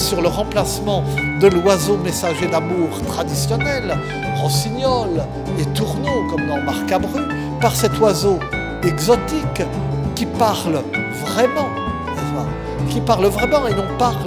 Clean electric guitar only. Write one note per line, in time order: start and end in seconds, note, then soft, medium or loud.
0.00 0.56 A4 medium
1.18 1.47 F#5 loud
1.47 1.65 E5 loud
1.66 2.29 D5 medium
2.26 2.37 C5 medium
2.38 2.96 A4 medium
3.61 3.91 F#5 loud
3.91 4.10 E5 medium
4.10 4.21 G5 loud
4.23 5.72 G5 loud
6.07 6.38 B5 loud
6.38 6.56 G#5 loud
6.56 7.18 F#5 loud
7.18 7.30 E5 loud
7.30 7.61 A5 loud
7.61 7.66 F#5 loud
7.79 8.41 E5 medium
8.41 8.46 D5 medium
8.53 8.82 F#5 medium
8.83 9.11 E5 medium
9.13 10.61 A4 medium
10.94 11.26 F#5 loud
11.26 11.45 E5 loud
11.45 11.76 C#5 loud
11.77 12.07 C#5 medium
12.07 12.12 B4 loud
12.17 12.74 A4 medium
13.39 13.71 F#5 loud
13.71 13.89 E5 loud
13.89 14.25 C#5 loud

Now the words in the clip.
sur le remplacement de l'oiseau messager d'amour traditionnel, rossignol et tourneau, comme dans Marcabru, par cet oiseau exotique qui parle vraiment, n'est-ce pas Qui parle vraiment et non par